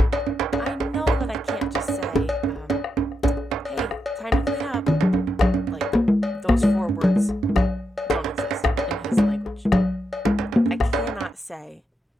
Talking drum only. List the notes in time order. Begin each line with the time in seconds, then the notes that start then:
4.88 D#3
5.02 F#3
5.42 F#3
5.95 A#3
6.08 G#3
6.49 A#3
6.64 G#3
7.04 F#3
7.16 G#3
7.49 G#3
7.57 F#3
9.12 A#3
9.17 G#3
9.65 G#3
9.73 F#3
10.26 G#3
10.56 A#3